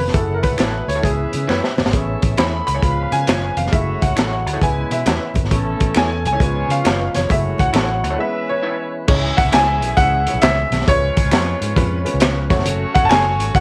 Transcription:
Already playing: F3 C#4 B4
0.00 F1
0.08 snare
0.13 F#1 F#3 A3 C#4 E4 F#4 G#4 A4 F#5, kick, closed hi-hat, muted conga
0.34 A#4
0.43 B4, kick, closed hi-hat, muted conga
0.51 C#2
0.58 A1 E4 A4 C#5, finger snap, snare, closed hi-hat, high conga
0.88 D2 C#5, closed hi-hat
0.95 E4 A4 C#5
1.02 C#2 E3 G#3 B3 C#4 E4 G#4 B4 E5, kick, closed hi-hat
1.33 C#3, closed hi-hat, muted conga
1.47 F#2 E4 B4 C#5, finger snap, snare, high conga
1.64 snare
1.78 F#1, snare, high conga
1.85 G#1, snare
1.92 A1 A3 B3 C#4 E4 G#4 A4 C#5 E5, kick, closed hi-hat, muted conga
2.22 A1, kick, closed hi-hat, muted conga
2.37 E2 E4 G#4 C#5 B5, finger snap, snare, closed hi-hat, high conga
2.67 C#2 B5, closed hi-hat
2.74 E4 G#4 C#5
2.82 C#2 F3 G#3 B3 C#4 F4 B4 F5, kick, closed hi-hat, muted conga
3.03 B5
3.12 C#3 G#5, closed hi-hat, muted conga
3.27 F#1 F4 B4 C#5, finger snap, snare, closed hi-hat, high conga
3.57 F1 F5, closed hi-hat, high conga
3.67 snare
3.71 F#1 F#3 G#3 A3 C#4 E4 F#4 C#5 E5, kick, closed hi-hat, muted conga
4.02 C#2 F#5, kick, closed hi-hat, muted conga
4.16 A1 E4 A4 C#5, finger snap, snare, closed hi-hat, high conga
4.46 D2, closed hi-hat
4.53 E4 A4 C#5
4.61 C#2 E3 G#3 B3 C#4 E4 B4 G#5, kick, closed hi-hat, muted conga
4.91 B2 E5, closed hi-hat, muted conga
5.06 E2 E4 B4 C#5, finger snap, snare, closed hi-hat, high conga
5.34 F#1, kick, closed hi-hat, high conga
5.43 G#1, snare
5.50 A1 E3 A3 B3 C#4 A4, kick, closed hi-hat, muted conga
5.80 A1, kick, closed hi-hat, muted conga
5.95 E2 E4 G#4 C#5 G#5, finger snap, snare, closed hi-hat, high conga
6.25 C#2 G#5, closed hi-hat
6.33 E4 G#4 C#5
6.39 C#2 F3 G#3 B3 C#4 F4 B4 C#5, kick, closed hi-hat
6.68 C#3 F5, closed hi-hat, muted conga
6.84 F#1 F4 B4 C#5, finger snap, snare, closed hi-hat, high conga
7.14 F1 C#5, snare, closed hi-hat, high conga
7.29 F#1 F#3 G#3 A3 C#4 E4 F#4 C#5 E5, kick, closed hi-hat, muted conga
7.58 C#2 F#5, kick, closed hi-hat, muted conga
7.73 A1 E4 A4 C#5, finger snap, snare, closed hi-hat, high conga
8.03 D2, closed hi-hat
8.10 E4 A4 C#5
8.18 E3 G#3 B3 C#4 E4 B4 E5
8.49 C#5
8.63 E4 B4 C#5
9.07 C#2 E3 G#3 C#4 D#4 E4 G#4 C#5 E5, kick, crash, muted conga
9.14 E4
9.37 F#5, kick, closed hi-hat, muted conga
9.45 C#2
9.52 C#2 E4 G#4 C#5 G#5, finger snap, snare, closed hi-hat, high conga
9.82 B1, closed hi-hat
9.97 C#2 G#3 C#4 E4 G#4 F#5, kick, closed hi-hat, muted conga
10.27 G#3 C#4 E4 C#5, closed hi-hat, muted conga
10.34 B1
10.42 C#2 E4 G#4 C#5 E5, finger snap, snare, closed hi-hat, high conga
10.71 B1, snare, closed hi-hat, high conga
10.81 snare
10.86 C#2 F3 G#3 C#4 F4 B4 C#5, kick, closed hi-hat, muted conga
11.17 kick, closed hi-hat, muted conga
11.24 C#2
11.31 F2 F4 B4 C#5, finger snap, snare, closed hi-hat, high conga
11.61 G#2, closed hi-hat
11.76 F2 G#3 C#4 F4 B4, kick, closed hi-hat, low conga
12.05 G#3 C#4 F4 B4, closed hi-hat, muted conga
12.14 C#2
12.20 F4 B4 C#5, finger snap, snare, closed hi-hat, high conga
12.49 F#1 F#3 A3 C#4 F#4 A4 C#5, kick, snare, closed hi-hat, high conga
12.59 snare
12.66 closed hi-hat, muted conga
12.95 F#5, kick, closed hi-hat, muted conga
13.03 F#1 A5
13.09 F#1 F#4 A4 C#5 G#5, finger snap, snare, closed hi-hat, high conga
13.39 G#1, closed hi-hat
13.54 F#1 A3 C#4 F#4 C#5 F#5, kick, closed hi-hat, muted conga

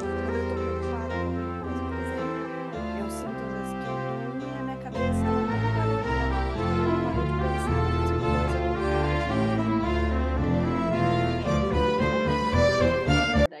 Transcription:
Already playing: G3
0.02 E2 G4 C5 G5
0.29 A#4
0.56 C4 G4 A4
0.82 G4
1.09 F2 C4 F4 A#4 F5
1.36 A4
1.63 E2 C4 G4 C5 G5
1.91 A#4
2.18 E3 C4 G4 A4
2.45 G4
2.72 D2 A3 D4 F4 F5 A5
3.00 E4
3.27 C2 C4 G4 C5 F5
3.84 C3 C4 F4 G4
4.40 C2 C4 E4 G4 C5 E5
4.92 F1 F2 A3 C4 F4 C5 C6
4.97 A3
5.22 A4 A5
5.48 A1 A2 A#4 A#5
5.76 A4 A5
6.02 C2 C4 E4 A#4 A#5
6.30 G4 G5
6.55 A3 C4 F4 A4 A5
6.59 F1 F2
6.84 E4 E5
7.12 D2 F4 F5
7.39 G4 G5
7.67 E1 E2 F4 A4 A5
8.18 D2 A3 D4 F4 A4 A5
8.23 D2 F4
8.48 F4 F5
8.76 D2 D3 G4 G5
9.03 F4 F5
9.26 A3 C#4 E4
9.30 A1 A2 C#4 G4 G5
9.57 A#3 E4 E5
9.81 D2 A3 D4 F4
9.85 D2 F5
10.11 C4 C5
10.38 F1 F2 A3 D4 D5
10.64 E4 E5
10.91 E1 E2 A3 F4 F5
11.43 D2 F3 B3 F4 D5
11.47 D6
11.60 G3
11.72 D2 F3 B4 B5
11.87 G3
11.99 D2 F3 C5 C6
12.13 G3
12.26 D2 F3 B4 B5
12.40 G3
12.51 E1 E2 E3 C4 G4 D5 D6
12.67 G3
12.80 E1 E2 E3 C5 C6
12.94 G3
13.05 D2 A#3 D4 A#4 F5 F6
13.21 A#3
13.34 D2 D4 D5 D6

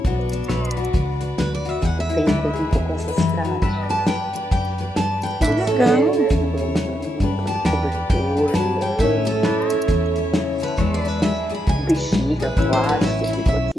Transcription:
Already playing: A5
0.04 B1 B2 B3 D4 F#4 B4 D5, kick, closed hi-hat
0.32 D4, closed hi-hat
0.48 B1 B3 B4 C#5 E5, snare, closed hi-hat
0.73 F#4 B4 D5, closed hi-hat
0.93 C#2 F#3, kick, closed hi-hat
1.21 B4, closed hi-hat
1.38 D2 B3 B4, snare, closed hi-hat
1.55 D5
1.65 F#4 E5, closed hi-hat
1.82 E2 E3 G#3 E4 G#4 E5 F#5, kick, closed hi-hat
2.00 E5
2.09 E4, closed hi-hat
2.26 D2 G#3 B4 D5, snare, closed hi-hat
2.53 G#4 E5, closed hi-hat
2.71 E2 B2, kick, closed hi-hat
2.98 A4, closed hi-hat
3.08 B4
3.16 F#2 E3, snare, closed hi-hat
3.45 F#3, closed hi-hat
3.62 G2 G3 D4 G4 B4 D5 E5, kick, closed hi-hat
3.88 G4 D5 A5, closed hi-hat
4.07 D4 B4 G5, snare, closed hi-hat
4.33 B4, closed hi-hat
4.51 F#2 D3 G5, kick, closed hi-hat
4.78 B4, closed hi-hat
4.96 G2 D4 A5, snare, closed hi-hat
5.23 B4 G5, closed hi-hat
5.41 A2 A3 C#4 E4 A4 B4 C#5 D5 E5, kick, closed hi-hat
5.63 A4 C#5
5.68 C#4 A4, closed hi-hat
5.86 A3 E4, snare, closed hi-hat
6.13 E4, closed hi-hat
6.30 E2 E3, kick, closed hi-hat
6.58 C#5, closed hi-hat
6.76 A3, snare, closed hi-hat
7.02 E4, closed hi-hat
7.20 G2 G3 B3 D4 G4 B4 D5, kick, closed hi-hat
7.47 G4 A5, closed hi-hat
7.65 E2 D4 B4 D5 G5, snare, closed hi-hat
7.92 B4, closed hi-hat
8.10 F#2 D3 G5, kick, closed hi-hat
8.37 A4, closed hi-hat
8.48 B4
8.54 G2 F#3 A5, snare, closed hi-hat
8.81 G3 G5, closed hi-hat
8.99 A2 A3 C#4 E4 C#5 E5, kick, closed hi-hat
9.03 E4 C#5
9.25 C#4 A4, closed hi-hat
9.43 A3 E4 B4 D5, snare, closed hi-hat
9.70 E4 C#5 E5, closed hi-hat
9.88 E2 E3, kick, closed hi-hat
10.16 C#5, closed hi-hat
10.34 C#3, snare, closed hi-hat
10.60 D3 B4, closed hi-hat
10.78 E2 E3 G#3 D4 E4 G#4 B4 C#5 D5 E5, kick, closed hi-hat
10.94 D5
11.03 D4 B4, closed hi-hat
11.08 B4
11.22 G#3 G#4 E5, snare, closed hi-hat
11.49 G#4, closed hi-hat
11.55 B5
11.67 C#2 B2 G#5, kick, closed hi-hat
11.94 B4, closed hi-hat
12.12 B1 G#3, snare, closed hi-hat
12.40 G#4 B4, closed hi-hat
12.57 A1 A2 A3 C#4 E4 B4 C#5 E5, kick, closed hi-hat
12.73 C5
12.83 C#4 C#5, closed hi-hat
12.89 B4
13.01 A1 A3 E4 E5, snare, closed hi-hat
13.28 E4, closed hi-hat
13.33 B5
13.45 B1 E3 E5, kick, closed hi-hat

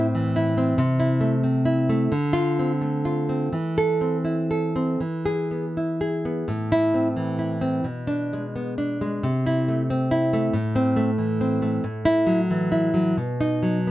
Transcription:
Already playing: A2 C4
0.15 E3
0.36 E4
0.58 C4
0.78 C3
1.00 E4
1.21 A3
1.44 C4
1.65 E4
1.89 A3
2.12 D3
2.33 F4
2.59 C4
2.81 A3
3.05 F4
3.29 C4
3.53 E3
3.78 A4
4.01 C4
4.25 E4
4.51 A4
4.76 C4
5.00 E3
5.26 G#4
5.51 B3
5.77 E4
6.01 G#4
6.25 B3
6.48 A2
6.72 E4
6.94 C4
7.16 E3
7.39 E4
7.61 C4
7.84 B2
8.07 D4
8.33 G#3
8.56 B3
8.78 D4
9.01 G#3
9.23 C3
9.46 E4
9.68 A3
9.90 C4
10.11 E4
10.33 A3
10.53 A2
10.76 C4
10.96 A3
11.18 E3
11.41 C4
11.62 A3
11.84 A2
12.05 E4
12.27 F#3
12.51 E3
12.72 E4
12.94 F#3
13.17 B2
13.41 D#4
13.63 F#3

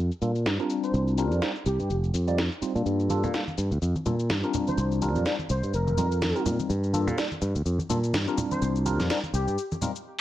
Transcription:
0.11 shaker
0.22 A#2 G3 A#3 D4 F4 A4, shaker
0.35 shaker
0.46 G2, snare, shaker
0.59 G3 C4 D4 F4 A#4, shaker
0.70 shaker
0.83 C5, shaker
0.94 C2, shaker
1.07 shaker
1.18 G3 C4 D4 F4 A#4, shaker
1.31 F2, shaker
1.42 G3 C4 D4 F4 A#4, snare, shaker
1.56 shaker
1.66 C2 G4, shaker
1.79 G2, shaker
1.90 F1, shaker
2.04 shaker
2.14 F2, shaker
2.27 G3 C4 D#4 F4 D5, shaker
2.38 snare, shaker
2.52 shaker
2.62 G3 C4 D#4 F4 C5, muted fingered electric bass stroke, shaker
2.75 A#2 G3 A#3 D4 F4 A4, shaker
2.86 G2, shaker
3.00 shaker
3.09 G3 A#3 D4 F4 A4, high conga, shaker
3.23 A#2, low conga, shaker
3.33 G3 A#3 D4 F4 A4, snare, shaker
3.47 high conga, shaker
3.58 G2, shaker
3.71 D2, shaker
3.82 F2, shaker
3.95 high conga, shaker
4.05 A#2 G3 A#3 D4 F4 A4, low conga, shaker
4.19 shaker
4.30 G2, snare, high conga, shaker
4.43 G3 C4 D4 F4 A#4, shaker
4.54 low conga, shaker
4.67 C5, high conga, shaker
4.78 C2, shaker
4.91 shaker
5.01 G3 C4 D4 F4 A#4, high conga, shaker
5.15 F2, low conga, shaker
5.26 G3 C4 D4 F4 A#4, snare, shaker
5.39 high conga, shaker
5.50 C2 C5, shaker
5.63 G2, shaker
5.74 F1 A#4, shaker
5.87 high conga, shaker
5.97 F2 G3 C4 D#4 F4 A#4, low conga, shaker
6.12 shaker
6.21 snare, high conga, shaker
6.35 G3 C4 D#4 F4 A#4, shaker
6.46 A#2, low conga, shaker
6.59 high conga, shaker
6.69 G2, shaker
6.84 shaker
6.93 G3 A#3 D4 F4 A4, high conga, shaker
7.07 A#2, low conga, shaker
7.17 G3 A#3 D4 F4 A4, snare, shaker
7.31 high conga, shaker
7.41 G2, shaker
7.55 D2, shaker
7.66 F2, shaker
7.79 high conga, shaker
7.89 A#2 G3 A#3 D4 F4 A4, low conga, shaker
8.03 shaker
8.13 G2, snare, high conga, shaker
8.27 G3 C4 D4 F4 A#4, shaker
8.38 low conga, shaker
8.51 C5, high conga, shaker
8.62 C2, shaker
8.76 shaker
8.85 G3 C4 D4 F4 A#4, high conga, shaker
8.99 F2, snare, low conga, shaker
9.10 G3 C4 D4 F4 A#4, snare, shaker
9.23 high conga, shaker
9.33 C2 G4, shaker
9.47 G2, shaker
9.58 shaker
9.71 high conga, shaker
9.81 G3 C4 D#4 F4 A#4, low conga, shaker
9.96 shaker

